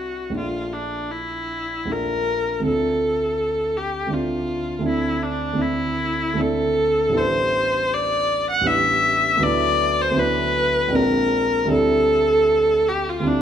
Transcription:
0.00 0.29 C2 soft
0.00 0.30 G3 soft
0.00 0.31 C4 soft
0.00 0.31 D4 soft
0.00 0.32 E4 soft
0.00 0.36 F#4 soft
0.30 1.83 A#1 soft
0.30 1.85 A3 soft
0.30 1.86 D4 soft
0.34 1.87 F4 soft
0.34 0.74 F4 medium
0.73 1.13 D4 soft
1.11 1.93 E4 medium
1.85 2.61 A#1 soft
1.85 2.60 A3 soft
1.85 2.62 D4 soft
1.90 2.63 F4 soft
1.90 2.65 A#4 medium
2.60 4.05 D2 soft
2.60 4.07 A3 soft
2.60 4.08 C4 soft
2.60 4.08 D4 soft
2.66 4.09 F4 soft
2.66 3.79 A4 medium
3.77 4.15 G4 soft
4.07 4.77 D2 soft
4.07 4.79 A3 soft
4.07 4.80 C4 soft
4.11 4.82 D4 soft
4.11 4.84 F4 soft
4.11 4.86 F4 medium
4.79 5.52 D2 soft
4.79 5.54 A3 soft
4.79 5.55 C4 soft
4.83 5.56 D4 soft
4.83 5.58 E4 soft
4.88 5.24 E4 medium
5.23 5.63 D4 medium
5.53 6.32 D2 soft
5.53 6.33 A3 soft
5.53 6.35 C4 soft
5.58 6.37 D4 soft
5.58 6.38 E4 soft
5.58 6.42 E4 medium
6.34 7.11 D2 soft
6.34 7.12 A3 soft
6.34 7.13 C4 soft
6.38 7.12 D4 soft
6.38 7.13 E4 soft
6.38 7.19 A4 medium
7.09 8.59 A1 soft
7.09 8.61 G3 soft
7.09 8.62 B3 soft
7.14 8.63 D4 soft
7.14 8.63 E4 soft
7.14 7.95 C5 medium
7.94 8.50 D5 medium
8.50 8.68 F#5 medium
8.61 9.38 A1 soft
8.61 9.38 G3 soft
8.61 9.39 B3 soft
8.66 9.40 D4 soft
8.66 9.41 E4 soft
8.66 9.45 E5 medium
9.37 10.10 D2 soft
9.37 10.11 F#3 soft
9.37 10.13 B3 soft
9.41 10.14 D4 soft
9.41 10.16 E4 soft
9.41 10.03 D5 medium
10.01 10.20 C5 medium
10.11 10.88 D2 soft
10.11 10.89 F#3 soft
10.11 10.90 B3 soft
10.16 10.91 D4 soft
10.16 10.91 E4 soft
10.16 10.97 B4 medium
10.88 11.66 A#1 soft
10.88 11.67 G#3 soft
10.88 11.67 C4 soft
10.92 11.68 D4 soft
10.92 11.69 F4 soft
10.92 11.72 A#4 medium
11.65 13.18 D2 soft
11.65 13.20 G3 soft
11.65 13.22 C4 soft
11.70 13.23 D4 soft
11.70 13.23 E4 soft
11.70 12.90 A4 medium
12.88 13.11 G4 medium
13.09 13.29 F4 medium
13.20 13.41 D2 soft
13.20 13.41 G3 soft
13.20 13.41 C4 soft
13.24 13.41 D4 soft
13.24 13.41 D4 medium
13.24 13.41 E4 soft

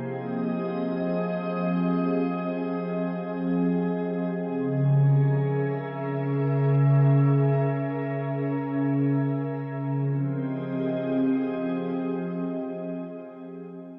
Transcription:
0.00 4.46 F3 medium
0.00 0.71 A#3 medium
0.00 4.46 C4 medium
0.00 4.46 G4 medium
0.00 9.85 G#4 medium
0.00 1.12 C5 medium
0.00 4.46 D#5 medium
4.46 9.85 C#3 medium
4.72 9.85 C#4 medium
4.72 9.85 A#4 medium
5.24 9.85 E5 medium
9.85 13.31 F3 medium
9.96 13.31 C4 medium
10.07 13.31 G4 medium
10.16 13.31 G#4 medium
10.26 13.31 D#5 medium

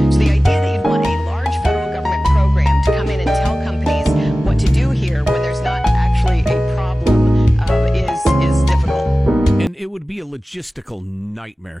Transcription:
0.00 0.43 C#2 medium
0.00 0.21 F3 medium
0.00 0.21 G#3 medium
0.00 0.21 B3 medium
0.00 0.22 D#4 medium
0.00 0.42 G#4 medium
0.00 0.42 B4 medium
0.00 0.22 F5 medium
0.26 snare soft
0.26 ride soft
0.45 0.83 F#2 medium
0.45 1.62 A#4 medium
0.45 1.62 D#5 medium
0.45 0.83 F#5 medium
0.45 kick soft
0.45 ride medium
0.84 1.02 D#3 medium
0.84 1.02 G#3 medium
0.84 1.03 A#3 medium
0.84 1.03 C#4 medium
0.84 1.03 G#5 medium
0.84 muted upright bass stroke soft
1.04 1.63 E2 medium
1.04 1.47 A#5 medium
1.04 kick soft
1.04 hi-hat pedal medium
1.04 ride medium
1.46 1.66 G#5 medium
1.46 ride soft
1.64 2.23 D#2 medium
1.64 2.82 G#4 medium
1.64 2.82 D#5 medium
1.64 2.03 F#5 medium
1.64 kick soft
1.64 ride soft
2.05 2.25 A#5 medium
2.25 2.83 C#2 medium
2.25 2.63 B5 loud
2.25 kick soft
2.25 hi-hat pedal medium
2.25 ride medium
2.66 2.86 A#5 loud
2.66 ride soft
2.85 3.43 B1 medium
2.85 4.03 G4 medium
2.85 4.03 A4 medium
2.85 2.96 D#5 medium
2.85 kick soft
2.85 ride medium
3.06 snare soft
3.26 3.86 D5 medium
3.26 3.85 D#5 medium
3.26 3.82 G5 loud
3.26 snare soft
3.45 4.03 D#2 medium
3.45 kick soft
3.45 hi-hat pedal medium
3.45 ride medium
3.86 5.03 D5 medium
3.86 5.02 D#5 medium
3.86 5.02 A5 medium
3.86 snare soft
3.86 ride soft
4.05 4.26 D2 medium
4.05 4.98 D3 medium
4.05 4.98 D#3 soft
4.05 4.98 G3 soft
4.05 4.98 A3 soft
4.05 kick soft
4.05 ride medium
4.25 4.45 B1 medium
4.45 4.64 A1 medium
4.66 5.24 C2 medium
4.66 kick soft
4.66 hi-hat pedal medium
4.66 ride medium
5.07 ride soft
5.26 5.84 B1 medium
5.26 6.43 G#4 medium
5.26 6.43 B4 medium
5.26 5.68 D#5 medium
5.26 kick soft
5.26 ride medium
5.66 5.86 F#5 medium
5.84 6.44 A#1 medium
5.84 6.23 G#5 loud
5.84 kick soft
5.84 hi-hat pedal medium
5.84 ride medium
6.26 6.31 F#5 medium
6.26 ride soft
6.46 7.04 B1 medium
6.46 7.42 D#5 medium
6.46 kick soft
6.46 ride medium
6.50 7.64 G#4 medium
6.50 7.64 B4 medium
7.06 7.64 A1 medium
7.06 7.42 F#3 medium
7.06 7.42 G#3 medium
7.06 7.43 B3 medium
7.06 7.43 D#4 medium
7.06 kick soft
7.06 hi-hat pedal medium
7.06 ride medium
7.47 kick medium
7.47 ride soft
7.66 8.04 A#1 medium
7.66 8.84 G#4 medium
7.66 8.83 C#5 medium
7.66 8.10 E5 medium
7.66 kick soft
7.66 ride medium
8.07 8.27 G#5 medium
8.07 muted upright bass stroke soft
8.07 ride soft
8.25 8.84 C#2 medium
8.25 8.62 E3 medium
8.25 8.62 G#3 medium
8.25 8.62 C4 medium
8.25 8.63 C#4 medium
8.25 8.68 C6 loud
8.25 kick soft
8.25 hi-hat pedal medium
8.25 ride medium
8.67 8.74 A#5 medium
8.67 ride medium
8.86 9.05 D#2 medium
8.86 9.67 A#4 medium
8.86 9.67 G5 medium
8.86 kick soft
8.90 9.67 C#5 medium
9.05 9.24 C#2 medium
9.25 9.44 A#1 medium
9.25 9.67 G3 medium
9.25 9.67 A#3 medium
9.25 9.67 B3 medium
9.25 9.67 D#4 medium
9.46 9.67 G2 medium
9.46 kick soft
9.46 hi-hat pedal medium
9.46 ride medium

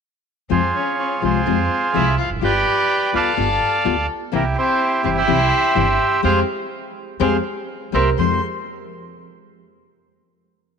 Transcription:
0.50 0.71 F2 medium
0.50 0.59 C3 medium
0.50 0.59 F3 medium
0.50 0.59 G#3 medium
0.50 0.59 C4 medium
0.50 0.73 C4 medium
0.50 0.59 F4 medium
0.50 1.24 F4 medium
0.50 1.23 G#4 medium
0.50 0.76 C5 medium
0.75 0.97 C#4 medium
0.75 0.98 C#5 medium
0.98 1.21 C#4 medium
0.98 1.21 C#5 medium
1.22 1.43 C2 medium
1.22 1.39 C3 medium
1.22 1.39 F3 medium
1.22 1.39 G#3 medium
1.22 1.90 C4 medium
1.22 1.40 C4 medium
1.22 1.40 F4 medium
1.22 2.16 F4 medium
1.22 2.15 G#4 medium
1.22 1.91 C5 medium
1.46 1.67 F2 medium
1.46 1.55 C3 medium
1.46 1.55 F3 medium
1.46 1.55 G#3 medium
1.46 1.55 C4 medium
1.46 1.56 F4 medium
1.94 2.15 C2 medium
1.94 2.03 C3 medium
1.94 2.03 F3 medium
1.94 2.03 G#3 medium
1.94 2.03 C4 medium
1.94 2.16 E4 medium
1.94 2.03 F4 medium
1.94 2.17 E5 medium
2.18 2.29 F4 medium
2.18 2.30 F5 medium
2.25 2.30 E1 soft
2.30 2.36 F1 medium
2.36 2.42 F#1 medium
2.41 2.62 G1 medium
2.41 2.51 G3 medium
2.41 2.51 B3 medium
2.41 2.51 F4 medium
2.41 3.09 G4 medium
2.41 3.35 B4 medium
2.41 3.14 D5 medium
2.41 3.11 G5 medium
3.13 3.34 D2 medium
3.13 3.30 G3 medium
3.13 3.30 B3 medium
3.13 3.31 F4 medium
3.13 4.06 A4 medium
3.13 4.06 D5 medium
3.13 4.06 F5 medium
3.17 4.07 A5 medium
3.37 3.58 G1 medium
3.37 3.46 G3 medium
3.37 3.46 B3 medium
3.37 3.47 F4 medium
3.84 4.06 D2 medium
3.84 3.94 G3 medium
3.84 3.94 B3 medium
3.84 3.94 F4 medium
4.32 4.53 C2 medium
4.32 4.41 C3 medium
4.32 4.42 E3 medium
4.32 4.42 G3 medium
4.32 4.43 A#3 medium
4.32 4.42 C4 medium
4.32 4.42 E4 medium
4.32 4.57 E4 medium
4.32 4.57 G4 medium
4.32 4.45 A#4 medium
4.56 5.01 C4 medium
4.56 5.49 E4 medium
4.56 5.17 G4 medium
4.56 5.02 C5 medium
5.03 5.25 G1 medium
5.03 5.21 C3 medium
5.03 5.21 E3 medium
5.03 5.22 G3 medium
5.03 5.21 C4 medium
5.03 5.10 C4 medium
5.03 5.22 E4 medium
5.03 5.11 C5 medium
5.16 6.20 E4 medium
5.16 6.21 G4 medium
5.16 6.21 C5 medium
5.16 6.21 E5 loud
5.27 5.49 C2 medium
5.27 5.37 C3 medium
5.27 5.37 E3 medium
5.27 5.37 G3 medium
5.27 5.37 C4 medium
5.27 5.37 E4 medium
5.75 5.97 G1 medium
5.75 5.84 C3 medium
5.75 5.85 E3 medium
5.75 5.85 G3 medium
5.75 5.85 C4 medium
5.75 5.85 E4 medium
5.75 6.23 G4 medium
6.23 6.42 F2 medium
6.23 6.39 G3 medium
6.23 6.39 G#3 medium
6.23 6.39 C4 medium
6.23 6.40 C4 medium
6.23 6.39 G4 medium
6.23 6.40 G#4 medium
6.23 6.40 C5 medium
6.23 6.40 F5 medium
7.20 7.39 F2 medium
7.20 7.36 G3 medium
7.20 7.36 G#3 medium
7.20 7.36 C4 medium
7.20 7.36 G4 medium
7.20 7.36 G#4 medium
7.20 7.37 G#4 medium
7.20 7.36 C5 medium
7.20 7.37 C5 medium
7.20 7.37 F5 medium
7.92 8.12 C2 medium
7.92 8.09 G3 medium
7.92 8.09 A#3 medium
7.92 8.09 C4 medium
7.92 8.10 C4 medium
7.92 8.10 G4 medium
7.92 8.10 A#4 medium
7.92 8.10 C5 medium
7.92 8.10 E5 medium
8.18 8.38 F2 medium
8.18 8.39 F2 soft
8.18 8.38 C3 medium
8.18 8.38 F3 medium
8.18 8.38 G#3 medium
8.18 8.38 C4 medium
8.18 8.38 G4 medium
8.18 8.41 C5 medium
8.18 8.41 C6 medium

